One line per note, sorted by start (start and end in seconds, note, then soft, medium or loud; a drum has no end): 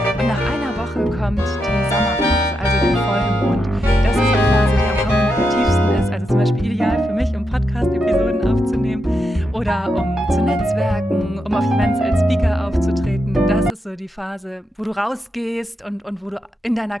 0.00 0.14 A#1 medium
0.00 0.09 A#3 medium
0.00 0.08 G4 medium
0.04 0.09 D#4 medium
0.04 0.09 D5 medium
0.15 0.44 C2 medium
0.15 0.33 G#3 medium
0.15 0.33 D#4 medium
0.15 0.33 G4 medium
0.15 0.34 C5 medium
0.35 0.95 G#3 medium
0.35 0.95 D4 medium
0.35 0.95 F4 medium
0.35 0.95 A#4 medium
0.45 0.75 D2 medium
0.76 1.05 D#2 medium
0.95 1.06 F3 medium
0.95 1.06 A#3 medium
0.95 1.05 B3 medium
0.95 1.06 D#4 medium
0.95 1.06 G#4 medium
1.06 1.17 C#2 medium
1.17 1.27 B1 medium
1.27 1.36 G#1 medium
1.37 1.67 D#2 medium
1.37 1.56 B3 medium
1.37 1.56 F4 medium
1.37 1.56 G#4 medium
1.37 1.55 C#5 medium
1.58 1.88 A#3 medium
1.58 1.88 D#4 medium
1.58 1.88 G4 medium
1.58 1.88 D5 medium
1.67 1.97 C2 medium
1.90 2.17 D#4 medium
1.90 2.17 A#4 medium
1.90 2.17 D5 medium
1.90 2.17 F5 medium
1.99 2.17 D2 medium
2.18 2.28 D#3 medium
2.18 2.29 A#3 medium
2.18 2.28 C4 medium
2.18 2.28 D4 medium
2.18 2.48 D#4 medium
2.18 2.28 G4 medium
2.18 2.48 A#4 loud
2.18 2.48 D5 medium
2.18 2.48 G5 loud
2.18 muted upright bass stroke soft
2.30 2.59 D#2 medium
2.60 2.90 C2 medium
2.60 2.90 D#4 medium
2.60 2.90 A#4 medium
2.60 2.90 D5 medium
2.60 2.90 G5 loud
2.81 2.90 F3 medium
2.81 2.90 A#3 medium
2.81 2.90 C4 medium
2.81 2.90 C#4 medium
2.81 2.91 F4 medium
2.91 3.21 A#1 medium
2.91 3.54 G#4 medium
2.91 3.54 A#4 medium
2.91 3.54 F5 loud
2.95 3.54 C#4 medium
3.21 3.51 G#1 loud
3.41 3.51 F3 medium
3.41 3.51 A#3 medium
3.41 3.51 C4 medium
3.41 3.51 C#4 medium
3.41 3.51 G4 medium
3.52 3.82 G1 medium
3.83 4.12 F1 medium
3.83 4.02 G3 medium
3.83 4.01 C#4 medium
3.83 4.02 F4 medium
3.83 4.02 A#4 medium
4.04 4.14 G3 medium
4.04 4.14 C#4 medium
4.04 4.14 F4 medium
4.04 4.14 A#4 medium
4.13 4.43 G#1 medium
4.13 4.60 G#3 medium
4.13 4.60 A#3 medium
4.13 4.60 C4 medium
4.13 4.60 D#4 medium
4.13 4.34 D#4 loud
4.13 4.60 G4 medium
4.13 4.33 G#4 loud
4.13 4.34 C5 loud
4.13 4.34 G5 loud
4.34 4.64 C4 medium
4.34 4.64 G4 medium
4.34 4.64 G#4 medium
4.34 4.64 D#5 loud
4.44 4.74 C2 medium
4.66 4.75 G#3 medium
4.66 4.76 D#4 medium
4.66 4.76 G4 medium
4.66 4.76 C5 medium
4.76 4.87 D2 medium
4.76 4.94 G#3 medium
4.76 4.94 D#4 medium
4.76 4.94 G4 medium
4.76 4.94 C5 medium
4.86 4.95 C2 medium
4.95 5.05 G#1 medium
4.95 5.01 G#3 medium
4.95 5.01 D#4 medium
4.95 5.00 G4 medium
4.95 5.01 C5 medium
5.06 5.36 C2 medium
5.06 5.25 C4 medium
5.06 5.25 G4 medium
5.06 5.25 G#4 medium
5.06 5.25 D#5 loud
5.28 5.99 D#4 medium
5.28 5.99 G#4 medium
5.28 6.19 B4 medium
5.28 6.19 F5 loud
5.36 5.66 C#2 medium
5.36 5.83 G#3 medium
5.36 5.83 B3 soft
5.36 5.83 C#4 medium
5.36 5.83 D#4 medium
5.36 5.83 F4 medium
5.67 5.97 F2 medium
5.87 5.97 G3 medium
5.87 5.97 B3 medium
5.87 5.97 D4 medium
5.87 5.97 F4 medium
5.87 5.97 G4 medium
5.98 6.27 G2 medium
6.28 6.58 B2 medium
6.28 6.46 G3 medium
6.28 6.47 B3 medium
6.28 6.47 D4 medium
6.28 6.46 F4 medium
6.28 6.47 G4 medium
6.59 6.89 G2 medium
6.79 6.97 D#3 soft
6.79 6.97 A#3 soft
6.79 6.97 D4 medium
6.79 6.90 F5 medium
6.90 7.19 D#2 medium
6.90 7.19 D#5 medium
7.20 7.50 D2 medium
7.51 7.81 C2 medium
7.81 8.11 D#2 medium
7.81 8.40 F#3 soft
7.81 8.40 C#4 soft
7.81 8.41 F4 medium
8.01 8.12 D#5 medium
8.12 8.30 F#1 medium
8.12 8.41 C#5 medium
8.31 muted upright bass stroke soft
8.42 8.61 G#1 medium
8.42 8.91 F#3 medium
8.42 8.91 A#3 soft
8.42 8.91 C4 medium
8.62 muted upright bass stroke soft
8.73 8.92 C2 medium
8.93 muted upright bass stroke soft
9.04 9.22 C#2 medium
9.04 9.27 F3 soft
9.04 9.27 A#3 soft
9.04 9.28 D#4 medium
9.23 muted upright bass stroke soft
9.35 9.45 D#2 medium
9.45 9.55 C#2 medium
9.55 9.65 A#1 medium
9.66 9.96 F2 medium
9.66 9.86 A#5 medium
9.86 9.96 F3 soft
9.86 9.96 A#3 soft
9.86 9.96 D#4 medium
9.86 9.97 C#5 medium
9.97 10.27 C#2 medium
9.97 10.16 F5 medium
10.17 10.28 G#5 medium
10.28 10.57 D#2 medium
10.28 10.51 F3 soft
10.28 10.51 G3 soft
10.28 10.51 C#4 medium
10.28 10.48 G5 medium
10.48 10.58 F5 medium
10.59 10.88 G#2 loud
10.59 10.78 D#5 medium
10.79 11.18 C#5 medium
10.90 11.19 G2 medium
11.10 11.19 F3 soft
11.10 11.19 G3 soft
11.10 11.20 C#4 soft
11.21 11.50 D#2 medium
11.51 11.80 G#2 medium
11.51 12.69 G3 soft
11.51 12.70 A#3 soft
11.51 12.70 C4 medium
11.51 11.70 G#5 medium
11.71 11.81 G5 medium
11.81 12.11 E2 medium
11.81 12.01 F5 medium
12.01 12.11 E5 medium
12.12 12.41 F2 medium
12.12 12.70 D#5 medium
12.42 12.72 D#2 medium
12.73 13.03 D2 medium
12.73 12.96 F3 soft
12.73 12.96 C4 soft
12.73 12.96 E4 medium
13.04 13.33 C2 medium
13.35 13.64 G1 loud
13.35 13.70 F3 medium
13.35 13.70 B3 medium
13.35 13.70 D4 medium
13.35 13.64 D5 medium
13.65 13.70 B1 medium
13.65 13.70 F5 medium